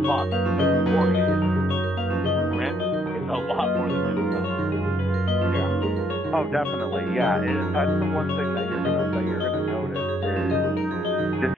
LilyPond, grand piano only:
\new Staff \with { instrumentName = "Grand piano" } { \clef bass \time 3/4 \key dis \minor \tempo 4 = 109 r8 ais16 eis16 cis16 ais16 fis16 eis16 r16 dis16 fis16 cis16 | r8 ais16 eis16 cis16 ais16 fis16 eis16 r16 dis16 fis16 cis16 | r8 ais16 eis16 cis16 ais16 gis16 eis16 r16 dis16 gis16 cis16 | r8 ais16 eis16 cis16 ais16 gis16 eis16 r16 dis16 gis16 cis16 |
r8 gis16 eis16 cis16 gis16 fis16 eis16 r16 dis16 fis16 cis16 | r8 gis16 eis16 cis16 gis16 fis16 eis16 r16 dis16 fis16 cis16 | r8 gis16 eis16 cis16 gis16 r16 eis16 r16 dis16 fis16 cis16 | }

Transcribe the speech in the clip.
clock. The scoring is rampant. It's a lot more than NFL. yeah. oh, definitely, yeah. It, that's the one thing that you're gonna that you're gonna notice is just